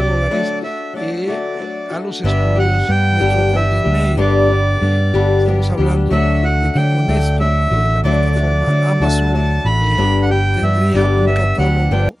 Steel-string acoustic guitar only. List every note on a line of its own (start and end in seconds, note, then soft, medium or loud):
0.00 0.31 C4 soft
0.00 0.30 D4 soft
0.00 0.30 G4 medium
0.30 0.63 D3 medium
0.30 0.63 F#3 medium
0.30 0.63 A3 medium
0.30 0.63 D4 medium
0.30 0.61 F#4 medium
0.62 0.94 A3 soft
0.62 0.94 D4 soft
0.62 0.95 F#4 soft
0.93 1.26 F#3 medium
0.93 1.27 A3 medium
0.93 1.26 D4 medium
0.93 1.26 F#4 medium
1.27 1.61 D3 medium
1.27 1.57 F#3 medium
1.27 1.59 A3 medium
1.27 1.60 D4 medium
1.27 1.60 F#4 medium
1.59 1.91 F#3 medium
1.59 1.92 A3 medium
1.59 1.91 D4 medium
1.59 1.89 F#4 medium
1.91 2.24 A3 soft
1.91 2.24 D4 soft
1.91 2.23 F#4 soft
2.23 2.56 G2 medium
2.23 2.56 D3 medium
2.23 2.57 G3 medium
2.23 2.56 B3 medium
2.23 2.55 D4 medium
2.23 2.54 G4 medium
2.56 2.86 G3 soft
2.56 2.87 B3 soft
2.56 2.88 D4 medium
2.56 2.88 G4 medium
2.87 3.20 G3 medium
2.87 3.20 B3 medium
2.87 3.19 D4 medium
2.87 3.19 G4 medium
3.20 3.54 G2 medium
3.20 3.54 D3 medium
3.20 3.51 G3 medium
3.20 3.52 B3 medium
3.20 3.52 D4 medium
3.20 3.53 G4 medium
3.52 3.85 G3 medium
3.52 3.85 B3 medium
3.52 3.84 D4 medium
3.52 3.83 G4 medium
3.84 4.16 G3 soft
3.84 4.17 B3 medium
3.84 4.17 D4 medium
3.84 4.17 G4 medium
4.17 4.50 G2 medium
4.17 4.50 D3 loud
4.17 4.50 G3 medium
4.17 4.50 B3 loud
4.17 4.49 D4 medium
4.17 4.48 G4 medium
4.49 4.80 G3 soft
4.49 4.81 B3 soft
4.49 4.82 D4 medium
4.49 4.82 G4 medium
4.81 5.14 G3 medium
4.81 5.14 B3 medium
4.81 5.13 D4 medium
4.81 5.12 G4 medium
5.14 5.47 G2 medium
5.14 5.47 D3 medium
5.14 5.45 G3 medium
5.14 5.46 B3 medium
5.14 5.47 D4 medium
5.14 5.46 G4 medium
5.46 5.79 G3 medium
5.46 5.79 B3 medium
5.46 5.78 D4 medium
5.46 5.76 G4 medium
5.78 6.11 G3 medium
5.78 6.12 B3 medium
5.78 6.11 D4 medium
5.78 6.10 G4 medium
6.10 6.43 D3 medium
6.10 6.43 F#3 loud
6.10 6.44 A3 loud
6.10 6.43 D4 medium
6.10 6.42 F#4 loud
6.44 6.76 A3 soft
6.44 6.76 D4 medium
6.44 6.76 F#4 medium
6.75 7.08 F#3 medium
6.75 7.08 A3 medium
6.75 7.08 D4 medium
7.09 7.41 D3 medium
7.09 7.38 F#3 medium
7.09 7.40 A3 medium
7.09 7.40 D4 medium
7.40 7.72 F#3 medium
7.40 7.73 A3 medium
7.40 7.72 D4 medium
7.40 7.70 F#4 medium
7.71 8.04 A3 soft
7.71 8.04 D4 soft
7.71 8.04 F#4 medium
8.04 8.36 D3 medium
8.04 8.37 F#3 medium
8.04 8.37 A3 medium
8.04 8.36 D4 loud
8.04 8.35 F#4 medium
8.36 8.68 A3 soft
8.36 8.69 D4 medium
8.36 8.69 F#4 medium
8.68 9.01 F#3 medium
8.68 9.01 A3 medium
8.68 9.01 D4 medium
8.68 9.00 F#4 medium
9.01 9.34 D3 medium
9.01 9.32 F#3 medium
9.01 9.33 A3 medium
9.01 9.34 D4 medium
9.01 9.34 F#4 medium
9.33 9.65 F#3 medium
9.33 9.66 A3 medium
9.33 9.66 D4 medium
9.33 9.64 F#4 medium
9.66 9.98 A3 soft
9.66 9.98 D4 medium
9.66 9.98 F#4 medium
9.98 10.30 G2 medium
9.98 10.30 D3 loud
9.98 10.30 G3 medium
9.98 10.30 B3 medium
9.98 10.30 D4 loud
9.98 10.29 G4 medium
10.31 10.61 G3 soft
10.31 10.62 B3 soft
10.31 10.63 D4 soft
10.31 10.63 G4 medium
10.62 10.95 G3 medium
10.62 10.95 B3 medium
10.62 10.94 D4 medium
10.62 10.94 G4 medium
10.95 11.28 G2 medium
10.95 11.28 D3 medium
10.95 11.26 G3 medium
10.95 11.27 B3 medium
10.95 11.27 D4 medium
10.95 11.27 G4 medium
11.27 11.59 G3 medium
11.27 11.60 B3 medium
11.27 11.59 D4 medium
11.27 11.58 G4 medium
11.59 11.90 G3 soft
11.59 11.91 B3 medium
11.59 11.92 D4 medium
11.59 11.91 G4 medium
11.91 12.09 G2 medium
11.91 12.09 D3 medium
11.91 12.09 G3 medium
11.91 12.09 B3 medium
11.91 12.09 D4 medium
11.91 12.09 G4 loud